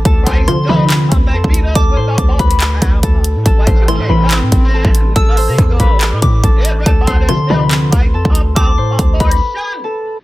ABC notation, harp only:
X:1
M:4/4
L:1/8
Q:1/4=141
K:Ddor
V:1 name="Harp"
[Aa] [cc']2 [Bb]3 [Aa]2 | [Aa] [cc']2 [Bb]3 [Aa] z | [Aa] [cc']2 [Bb]3 [Aa]2 | [Aa] [cc']2 [Bb]3 [Aa] z |
[Aa] [cc']2 [Bb]3 [Aa]2 | [Aa] [cc']2 [Bb]3 [Aa] z |]